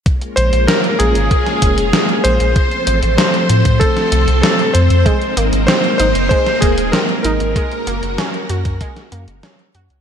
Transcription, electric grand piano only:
\new Staff \with { instrumentName = "Electric grand piano" } { \time 4/4 \key bes \minor \tempo 4 = 96 r8 c''8 bes'8 aes'2 c''8~ | c''4 c''4 a'4 a'8 c''8~ | c''8 r8 c''8 c''8 c''8 aes'8 bes'8 bes'8~ | bes'2. r4 | }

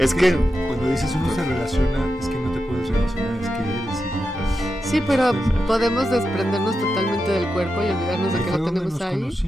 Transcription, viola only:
\new Staff \with { instrumentName = "Viola" } { \time 3/4 \key f \major \tempo 4 = 126 c'8 c'8 c'8 c'8 c'8 c'8 | c'8 c'8 c'8 c'8 c'8 c'8 | bes8 bes8 bes8 bes8 d'8 d'8 | d'8 d'8 d'8 d'8 d'8 d'8 |
e'8 g'8 e'8 g'8 c'8 e'8 | f'8 d'8 f'8 d'8 bes8 d'8 | }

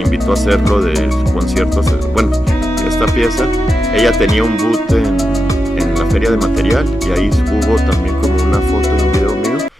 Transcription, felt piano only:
\new Staff \with { instrumentName = "Felt piano" } { \time 4/4 \key cis \minor \tempo 4 = 99 b8 dis'8 fis'8 dis'8 b8 dis'8 fis'8 dis'8 | b8 dis'8 e'8 dis'8 b8 dis'8 e'8 dis'8 | cis'8 e'8 fis'8 e'8 cis'8 e'8 r8 e'8 | b8 cis'8 e'8 cis'8 b8 b'8 e'8 cis'8 | }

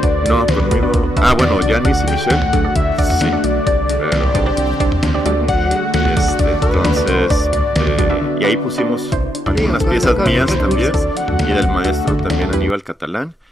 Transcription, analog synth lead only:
\new Staff \with { instrumentName = "Analog synth lead" } { \time 4/4 \key d \mixolydian \tempo 4 = 132 d''4 b'4. r8 d''4 | fis''8 g''8 fis''4 e''8 fis''4 d''8~ | d''2.~ d''8 r8 | fis''4 fis''4 d''8 b'4 c''8 |
d''2. r4 | r4. a'8 b'8 c''4 d''8~ | d''8 fis''2 r4. | }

